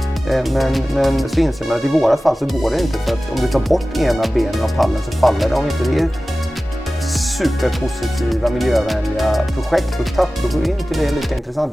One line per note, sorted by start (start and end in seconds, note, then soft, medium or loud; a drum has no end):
0.00 0.26 C#2 loud
0.00 0.14 G#3 medium
0.00 0.16 C#4 medium
0.00 1.29 C#4 medium
0.00 0.13 F#4 medium
0.00 0.17 F#4 medium
0.00 0.17 G#4 loud
0.00 shaker medium
0.16 1.32 A#3 medium
0.16 0.28 C#4 medium
0.16 1.32 F4 medium
0.16 0.37 D#5 loud
0.16 kick loud
0.16 closed hi-hat medium
0.16 shaker medium
0.31 shaker medium
0.45 0.84 A#1 medium
0.45 0.57 D#4 medium
0.45 open hi-hat medium
0.45 shaker medium
0.60 0.69 C#4 medium
0.60 0.69 F4 medium
0.60 0.69 A#4 medium
0.60 0.70 C#5 medium
0.60 muted clean electric guitar stroke soft
0.60 shaker medium
0.75 0.86 C#4 medium
0.75 0.95 C#5 medium
0.75 kick loud
0.75 clap loud
0.75 closed hi-hat medium
0.75 shaker medium
0.89 muted clean electric guitar stroke soft
0.89 shaker medium
1.04 1.23 A#1 medium
1.04 1.14 C#5 medium
1.04 open hi-hat medium
1.04 shaker medium
1.18 1.30 D#4 medium
1.18 shaker medium
1.33 kick loud
1.33 snare medium
1.62 2.03 C#5 medium
2.49 4.51 G#3 medium
2.49 2.61 B3 loud
2.49 4.51 B3 medium
2.49 4.51 D#4 medium
2.49 2.70 B5 loud
2.49 kick loud
2.49 closed hi-hat medium
2.49 crash loud
2.49 shaker medium
2.64 shaker medium
2.79 3.17 G#1 medium
2.79 2.90 C#4 medium
2.79 open hi-hat medium
2.79 shaker medium
2.93 3.02 D#4 medium
2.93 3.03 G#4 medium
2.93 3.03 B4 loud
2.93 3.04 F#5 medium
2.93 muted clean electric guitar stroke soft
2.93 shaker medium
3.08 3.19 B3 medium
3.08 3.82 D#4 medium
3.08 3.82 G#4 medium
3.08 3.28 G#5 medium
3.08 kick loud
3.08 clap loud
3.08 closed hi-hat medium
3.08 shaker medium
3.22 muted clean electric guitar stroke soft
3.22 shaker medium
3.37 3.75 G#1 medium
3.37 3.47 F#5 medium
3.37 open hi-hat medium
3.37 shaker medium
3.52 3.63 C#4 medium
3.52 shaker medium
3.66 muted clean electric guitar stroke soft
3.66 kick loud
3.66 closed hi-hat medium
3.66 shaker medium
3.81 3.92 D#4 medium
3.81 shaker medium
3.95 4.14 G#1 loud
3.95 4.07 D#4 medium
3.95 4.15 F#5 medium
3.95 open hi-hat medium
3.95 shaker medium
4.10 shaker medium
4.24 4.43 D#4 medium
4.24 4.43 G#4 medium
4.24 4.43 B4 medium
4.24 muted clean electric guitar stroke soft
4.24 kick loud
4.24 clap loud
4.24 closed hi-hat medium
4.24 shaker medium
4.39 4.50 C#4 medium
4.39 shaker medium
4.53 4.92 D#2 loud
4.53 7.13 D#3 medium
4.53 5.12 A#3 medium
4.53 7.13 A#3 medium
4.53 5.12 C#4 medium
4.53 11.39 C#4 medium
4.53 4.65 D#4 medium
4.53 5.12 D#4 medium
4.53 9.45 F#4 medium
4.53 5.12 F#4 medium
4.53 5.12 C#5 medium
4.53 4.63 D#5 medium
4.53 7.13 F5 medium
4.53 open hi-hat medium
4.53 shaker medium
4.68 shaker medium
4.83 4.94 C#4 medium
4.83 5.03 C#5 loud
4.83 kick loud
4.83 closed hi-hat medium
4.83 shaker medium
4.97 shaker medium
5.12 5.50 D#2 medium
5.12 5.23 D#4 medium
5.12 open hi-hat medium
5.12 shaker medium
5.26 5.35 A#3 medium
5.26 5.35 C#4 medium
5.26 5.36 D#4 medium
5.26 5.36 F#4 medium
5.26 5.36 C#5 loud
5.26 5.37 F#5 medium
5.26 muted clean electric guitar stroke soft
5.26 shaker medium
5.41 6.15 A#3 medium
5.41 5.52 C#4 medium
5.41 6.15 C#4 medium
5.41 6.15 D#4 medium
5.41 6.15 F#4 medium
5.41 5.61 D#5 medium
5.41 kick loud
5.41 clap loud
5.41 closed hi-hat medium
5.41 shaker medium
5.55 muted clean electric guitar stroke soft
5.55 shaker medium
5.70 6.09 D#2 loud
5.70 5.80 C#5 medium
5.70 open hi-hat medium
5.70 shaker medium
5.84 5.96 D#4 medium
5.84 shaker medium
5.99 muted clean electric guitar stroke soft
5.99 kick loud
5.99 closed hi-hat medium
5.99 shaker medium
6.14 6.25 F#4 medium
6.14 shaker medium
6.28 6.47 D#2 loud
6.28 6.40 F#4 medium
6.28 6.48 C#5 medium
6.28 open hi-hat medium
6.28 shaker medium
6.43 shaker medium
6.57 6.76 A#3 medium
6.57 6.76 C#4 medium
6.57 6.76 D#4 medium
6.57 6.76 F#4 medium
6.57 6.76 C#5 loud
6.57 kick loud
6.57 clap loud
6.57 closed hi-hat medium
6.57 shaker medium
6.72 6.83 D#4 medium
6.72 shaker medium
6.86 7.25 D#2 medium
6.86 7.15 A#3 medium
6.86 7.15 C#4 medium
6.86 7.15 D#4 medium
6.86 7.16 F#4 medium
6.86 7.16 C#5 loud
6.86 6.96 D#5 medium
6.86 muted clean electric guitar stroke soft
6.86 open hi-hat medium
6.86 shaker medium
7.01 7.12 C#4 medium
7.01 shaker medium
7.15 9.46 G#3 medium
7.15 7.27 B3 loud
7.15 7.36 G#5 loud
7.15 kick loud
7.15 closed hi-hat medium
7.15 shaker medium
7.30 shaker medium
7.44 7.83 C#2 medium
7.44 7.56 C#4 medium
7.44 open hi-hat medium
7.44 shaker medium
7.59 7.68 F#4 medium
7.59 7.68 G#4 medium
7.59 7.69 C#5 medium
7.59 7.69 F#5 medium
7.59 muted clean electric guitar stroke soft
7.59 shaker medium
7.73 7.85 B3 medium
7.73 8.48 F#4 medium
7.73 8.48 G#4 medium
7.73 8.48 C#5 medium
7.73 7.94 G#5 medium
7.73 kick loud
7.73 clap loud
7.73 closed hi-hat medium
7.73 shaker medium
7.88 muted clean electric guitar stroke soft
7.88 shaker medium
8.02 8.41 C#2 loud
8.02 8.13 F#5 medium
8.02 open hi-hat medium
8.02 shaker medium
8.17 8.29 C#4 medium
8.17 shaker medium
8.32 muted clean electric guitar stroke soft
8.32 kick loud
8.32 closed hi-hat medium
8.32 shaker medium
8.46 8.58 D#4 medium
8.46 shaker medium
8.61 8.80 C#2 loud
8.61 8.72 D#4 medium
8.61 8.81 F#5 medium
8.61 open hi-hat medium
8.61 shaker medium
8.75 shaker medium
8.90 9.09 F#4 medium
8.90 9.09 G#4 medium
8.90 9.09 C#5 loud
8.90 muted clean electric guitar stroke soft
8.90 kick loud
8.90 clap loud
8.90 closed hi-hat medium
8.90 shaker medium
9.05 9.16 C#4 medium
9.05 shaker medium
9.19 9.58 C#2 loud
9.19 9.31 D#4 medium
9.19 9.48 F#4 medium
9.19 9.49 G#4 medium
9.19 9.49 C#5 loud
9.19 9.30 D#5 medium
9.19 open hi-hat medium
9.19 shaker medium
9.34 shaker medium
9.48 11.39 A#3 medium
9.48 9.60 C#4 medium
9.48 11.39 F4 medium
9.48 9.69 C#5 loud
9.48 kick loud
9.48 closed hi-hat medium
9.48 shaker medium
9.63 shaker medium
9.77 10.16 A#1 medium
9.77 9.89 D#4 medium
9.77 open hi-hat medium
9.77 shaker medium
9.92 10.01 F4 medium
9.92 10.01 A#4 medium
9.92 10.01 C#5 loud
9.92 10.02 F5 medium
9.92 muted clean electric guitar stroke soft
9.92 shaker medium
10.07 10.18 C#4 medium
10.07 10.81 A#4 medium
10.07 10.81 C#5 medium
10.07 10.27 D#5 medium
10.07 kick loud
10.07 clap loud
10.07 closed hi-hat medium
10.07 shaker medium
10.21 muted clean electric guitar stroke soft
10.21 shaker medium
10.36 10.74 A#1 medium
10.36 10.46 C#5 medium
10.36 open hi-hat medium
10.36 shaker medium
10.50 10.62 D#4 medium
10.50 shaker medium
10.65 muted clean electric guitar stroke soft
10.65 kick loud
10.65 closed hi-hat medium
10.65 shaker medium
10.79 10.91 F4 medium
10.79 shaker medium
10.94 11.13 A#1 loud
10.94 11.05 F4 medium
10.94 11.35 A#4 medium
10.94 open hi-hat medium
10.94 shaker medium
11.09 shaker medium
11.23 11.39 F4 medium
11.23 11.39 A#4 medium
11.23 11.39 C#5 loud
11.23 kick loud
11.23 clap loud
11.23 closed hi-hat medium
11.23 shaker medium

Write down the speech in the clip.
Eh, men, men så inser man att i vårat fall så går det inte för att om du tar bort ena benen av pallen så faller det. Om inte det är superpositiva, miljövänliga projekt, och tapp, då är inte det lika intressant.